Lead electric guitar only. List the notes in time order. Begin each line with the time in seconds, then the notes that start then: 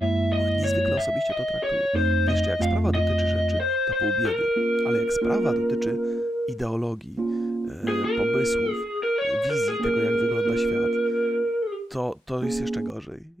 0.00 E5
0.32 D#5
0.64 C#5
0.97 E5
1.30 D#5
1.63 C#5
1.96 C5
2.29 D#5
2.62 F5
2.94 D#5
3.60 C5
3.93 C5
4.25 A#4
7.88 G#4
8.05 A#4
8.71 G#4
9.03 A#4
9.18 C#5
9.50 A#4
9.68 G#4
9.84 A#4